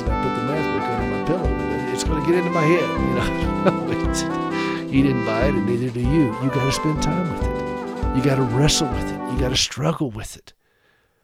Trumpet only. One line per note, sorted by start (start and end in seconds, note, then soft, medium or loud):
0.08 0.54 A4 loud
0.53 0.79 G4 loud
0.78 1.00 A4 medium
0.98 1.24 G4 loud
1.23 1.36 F#4 medium
1.35 1.43 A4 medium
1.41 2.04 G4 loud
2.06 2.32 A4 medium
2.30 2.51 B4 medium
2.49 2.78 C5 loud
2.76 2.97 D5 loud
2.95 3.25 C5 loud
3.23 3.46 B4 medium
3.44 3.80 A4 medium
3.80 3.88 A4 medium
3.87 4.07 G4 medium
4.06 4.31 E4 medium
4.30 4.49 F#4 medium
4.50 4.74 G4 loud
4.96 5.79 G4 loud
6.04 6.31 B4 medium
6.29 6.43 C5 medium
6.41 6.50 E5 medium
6.49 6.75 D5 loud
6.73 6.93 C5 medium
6.95 7.41 A4 medium
7.40 7.84 B4 medium
7.83 7.96 G4 medium
7.94 8.02 B4 medium
8.01 8.49 A4 medium
8.47 8.72 G4 medium
8.73 8.93 A4 medium
8.92 9.17 G4 loud
9.18 9.39 F#4 medium
9.37 9.45 G4 medium
9.44 9.52 F#4 medium
9.51 9.56 G4 loud